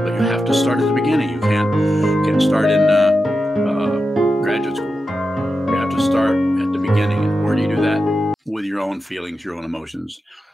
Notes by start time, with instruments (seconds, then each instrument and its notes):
Already playing: nylon-string guitar A#2 F3, harp A#4 C5 D#5
0.19 nylon-string guitar A#3
0.49 nylon-string guitar C#4, harp G#4
0.81 harp G#4
1.12 harp A#4
1.42 nylon-string guitar G#2, harp C5
1.72 nylon-string guitar D#3
2.02 nylon-string guitar G#3, harp C5
2.33 nylon-string guitar C4
2.63 harp D#5
3.25 nylon-string guitar C#3, harp A#4
3.55 nylon-string guitar G#3
3.86 nylon-string guitar C#4
4.16 nylon-string guitar F4, harp G#4
4.48 harp G#4
4.78 harp A#4
5.07 nylon-string guitar F#2, harp C5
5.37 nylon-string guitar C#3
5.67 nylon-string guitar A#3, harp C#5
5.97 nylon-string guitar C#4
6.28 harp A#4
6.87 nylon-string guitar G#2, harp A#4
7.17 nylon-string guitar D#3
7.48 nylon-string guitar C4
7.76 nylon-string guitar D#4, harp G#4
8.06 harp G#4